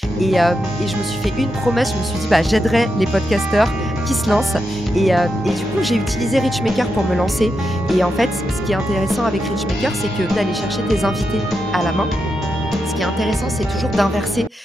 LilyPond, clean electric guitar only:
\new Staff \with { instrumentName = "Clean electric guitar" } { \time 4/4 \key aes \major \tempo 4 = 99 aes,8 c'8 ees'8 aes'8 ees'8 c'8 aes8 ees8 | ees8 bes8 ees'8 g'8 ees'8 bes8 g8 aes,8 | aes,8 c'8 ees'8 aes'8 ees'8 c'8 aes8 c'8 | des8 des'8 f'8 aes'8 f'8 des'8 aes8 des'8 |
aes,8 aes8 c'8 aes8 ees'8 aes8 c'8 ees8 | ees8 g8 bes8 g8 ees'8 g8 bes8 aes,8 | }